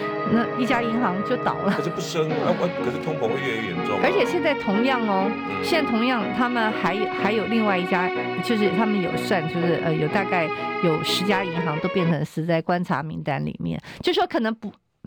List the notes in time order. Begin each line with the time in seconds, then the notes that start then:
Already playing: C#2 C#3 D#3 G#3 G#4 D#5 E5
0.23 G#2 C#5
0.60 G#3
0.94 G#4
1.25 D#3 E5
1.62 G#4
1.97 D#3
2.28 F#1 F#2 C#4 A#4 C#5 F#5, concert bass drum, crash
2.77 F#1 A#3 C#4 F#4 A#4 F#5
3.25 F#1 F#2 C#4 F#4 A#4 F#5
3.30 F#5
3.75 F#1 A#3 C#4 F#4 G#4 A#4 F#5 G#5
4.00 B4 B5
4.25 F#1 F#2 C#4 A#4 F#5 A#5
4.72 F#1 A#3 C#4 F#4 A#4 F#5
5.20 F#1 F#2 C#4 G#4 A#4 F#5 G#5
5.70 F#1 A#3 C#4 F#4 A#4 F#5
6.20 B1 B2 C#4 F#4 B4 D#5 F#5
6.68 B1 C#4 D#4 F#4 B4 D#5
7.17 B1 B2 C#4 B4 D#5
7.66 B1 C#4 D#4 F#4 B4 D#5
8.14 B1 B2 C#4 B4 D#5
8.64 B1 C#4 D#4 F#4 B4 D#5
9.10 B1 B2 C#4 B4 D#5
9.60 B1 C#4 D#4 F#4 B4 D#5
10.09 B1 B2 E4 G#4 E5 G#5
10.57 B1 B3 E4 G#4 E5
11.05 B1 B2 E4 G#4 E5
11.30 B4 B5
11.54 B1 B3 E4 G#4 A#4 E5 A#5
11.76 C#5 C#6
12.01 B1 B2 E4 G#4 B4 E5 B5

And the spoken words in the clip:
那一家银行就倒了。可是不升啊，可是通膨会越来越严重。而且现在同样哦，现在同样他们还有还有另外一家，就是他们有算，就是呃有大概有十家银行都变成是在观察名单里面，就说可能不。